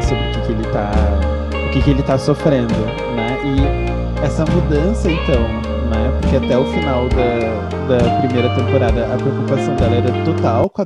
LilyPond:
<<
  \new Staff \with { instrumentName = "Clean electric guitar" } { \time 12/8 \key bes \mixolydian \tempo 4. = 68 aes'8 r2 des''2~ des''16 bes'8 aes'8. | f'8 r2 des''2~ des''16 bes'8 aes'8. | f'8 r4 f''8 d''8 g'4. f'8 f'8 f'4 | }
  \new Staff \with { instrumentName = "Upright piano" } { \time 12/8 \key bes \mixolydian <d' aes' d''>8 <d' aes' c''>8 <d' aes' c''>8 <d' aes' c''>8 <d' aes' c''>8 <d' aes' c''>8 <d' aes' bes'>8 <d' aes' c''>8 <d' aes' c''>8 <d' aes' c''>8 <d' aes' c''>8 <d' aes' d''>8 | <d' aes' c''>8 <d' aes' c''>8 <d' aes' c''>8 <d' aes' c''>8 <d' aes' c''>8 <d' aes' c''>8 <d' aes' bes'>8 <d' aes' c''>8 <d' aes' c''>8 <d' aes' d''>8 <d' aes' c''>8 <d' aes' c''>8 | <ees' g' a'>8 <ees' g' a'>8 <ees' g' a'>8 <ees' g' a'>8 <ees' g' a'>8 <ees' g' a'>8 <ees' g' c''>8 <ees' g' a'>8 <ees' g' c''>8 <ees' g' a'>8 <ees' g' a'>8 <ees' g' a'>8 | }
  \new Staff \with { instrumentName = "Tonewheel organ" } { \time 12/8 \key bes \mixolydian <aes bes d' aes'>1. | <aes bes d'>1. | <a ees' f' g'>1. | }
  \new Staff \with { instrumentName = "Clean electric guitar" } { \time 12/8 \key bes \mixolydian r4. <bes, aes c' d'>8 r2 r8 <bes, aes c' d'>8 r4 | r4. <bes, aes c' d'>8 r2 r8 <bes, aes c' d'>8 r4 | <f a ees' g'>8 r4 <f a ees' g'>8 r2 r8 <f a ees' g'>8 r4 | }
  \new Staff \with { instrumentName = "Upright bass" } { \clef bass \time 12/8 \key bes \mixolydian bes,,4. d,4. c,4. aes,,4. | bes,,4. c,4. d,4. ees,4. | f,4. g,4. a,4. g,4. | }
  \new DrumStaff \with { instrumentName = "Drums" } \drummode { \time 12/8 <bd cymr>8 cymr8 cymr8 <cymr sn>8 cymr8 cymr8 <bd cymr>8 cymr8 cymr8 <cymr sn>8 cymr8 cymr8 | <bd cymr>8 cymr8 cymr8 <cymr sn>8 cymr8 cymr8 <bd cymr>8 cymr8 cymr8 <cymr sn>8 cymr8 cymr8 | <bd cymr>8 cymr8 cymr8 <cymr sn>8 cymr8 cymr8 <bd cymr>8 cymr8 cymr8 <cymr sn>8 cymr8 cymr8 | }
>>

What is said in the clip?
Sobre o que que ele tá, o que que ele tá sofrendo, né? E essa mudança, então, né? Porque até o final da, da primeira temporada, a preocupação dela era total com a